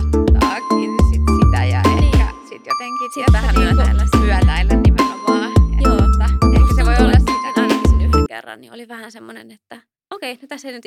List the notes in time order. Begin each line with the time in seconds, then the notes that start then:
Already playing: D2
0.13 A3 D4 E4 A4, closed hi-hat
0.28 D2, kick
0.42 C6, cross-stick, snare, closed hi-hat
0.70 A3 D4 E4 A4 C6, closed hi-hat
0.99 D2, kick, closed hi-hat
1.13 closed hi-hat
1.27 A3 D4 E4 G4 D6, closed hi-hat
1.42 F#2, kick
1.56 closed hi-hat
1.71 closed hi-hat
1.85 E2 A3 D4 E4 A4 C6, cross-stick, snare, closed hi-hat
1.99 kick
2.13 kick, snare
2.70 D6
3.28 A1, kick, closed hi-hat, crash
3.56 A3 B3 C4 E4 A4 E6, closed hi-hat
3.70 C2
3.85 closed hi-hat
3.99 closed hi-hat
4.13 B1 A3 B3 C4 E4 A4 D6, cross-stick, snare, closed hi-hat
4.42 A1, kick, closed hi-hat
4.56 closed hi-hat
4.70 A3 B3 C4 E4 A4, closed hi-hat
4.85 A1, kick
4.99 C6, cross-stick, snare, closed hi-hat
5.27 A3 B3 C4 E4 A4 C6, closed hi-hat
5.56 A1, kick, closed hi-hat
5.85 A3 B3 C4 E4 A4 E6, closed hi-hat
5.99 C2, kick
6.13 closed hi-hat
6.28 closed hi-hat
6.42 B1 A3 B3 C4 E4 A4 D6, closed hi-hat
6.56 kick
6.70 A1, closed hi-hat
6.85 closed hi-hat
6.99 A3 B3 C4 E4 A4, closed hi-hat
7.13 A1, kick
7.27 C6, snare, closed hi-hat
7.56 A3 B3 C4 E4 A4, closed hi-hat
7.70 cross-stick, snare
7.85 D2, kick, closed hi-hat
8.13 E3 A3 D4 E4 A4 E6, closed hi-hat